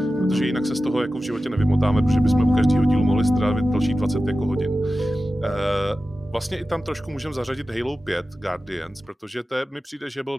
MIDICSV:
0, 0, Header, 1, 3, 480
1, 0, Start_track
1, 0, Key_signature, 1, "major"
1, 0, Tempo, 1369863
1, 547, Time_signature, 4, 2, 24, 8
1, 547, Tempo, 1298701
1, 1027, Tempo, 1255230
1, 1987, Tempo, 1324503
1, 3334, End_track
2, 0, Start_track
2, 0, Title_t, "Alto flute"
2, 0, Program_c, 0, 73
2, 0, Note_on_c, 0, 62, 52
2, 305, Note_off_c, 0, 62, 0
2, 543, Note_on_c, 0, 59, 39
2, 1677, Note_off_c, 0, 59, 0
2, 3334, End_track
3, 0, Start_track
3, 0, Title_t, "Grand piano"
3, 0, Program_c, 1, 0
3, 0, Control_c, 1, 64, 127
3, 0, Note_on_c, 1, 50, 27
3, 0, Note_on_c, 1, 54, 25
3, 0, Note_on_c, 1, 57, 24
3, 0, Note_on_c, 1, 59, 23
3, 0, Note_on_c, 1, 62, 30
3, 64, Note_off_c, 1, 54, 0
3, 64, Note_on_c, 1, 54, 27
3, 133, Note_off_c, 1, 57, 0
3, 182, Note_off_c, 1, 59, 0
3, 182, Note_on_c, 1, 59, 23
3, 254, Note_off_c, 1, 54, 0
3, 305, Note_off_c, 1, 62, 0
3, 305, Note_on_c, 1, 62, 22
3, 380, Note_off_c, 1, 59, 0
3, 427, Note_on_c, 1, 59, 20
3, 501, Note_off_c, 1, 62, 0
3, 546, Note_off_c, 1, 59, 0
3, 548, Note_on_c, 1, 31, 27
3, 556, Control_c, 1, 64, 0
3, 560, Note_off_c, 1, 50, 0
3, 637, Control_c, 1, 64, 127
3, 671, Note_on_c, 1, 38, 27
3, 801, Note_on_c, 1, 43, 25
3, 937, Note_on_c, 1, 50, 23
3, 1070, Note_on_c, 1, 55, 23
3, 1218, Note_on_c, 1, 59, 24
3, 1368, Note_on_c, 1, 62, 21
3, 1517, Note_on_c, 1, 67, 24
3, 1679, Note_on_c, 1, 69, 22
3, 1682, Note_off_c, 1, 31, 0
3, 1809, Note_off_c, 1, 38, 0
3, 1842, Note_on_c, 1, 71, 20
3, 1943, Note_off_c, 1, 43, 0
3, 2011, Note_on_c, 1, 74, 22
3, 2080, Note_off_c, 1, 50, 0
3, 2209, Note_off_c, 1, 55, 0
3, 2348, Note_off_c, 1, 59, 0
3, 2491, Note_off_c, 1, 62, 0
3, 2632, Note_off_c, 1, 67, 0
3, 2785, Note_off_c, 1, 69, 0
3, 2940, Note_off_c, 1, 71, 0
3, 2994, Note_off_c, 1, 74, 0
3, 3303, Control_c, 1, 64, 0
3, 3334, End_track
0, 0, End_of_file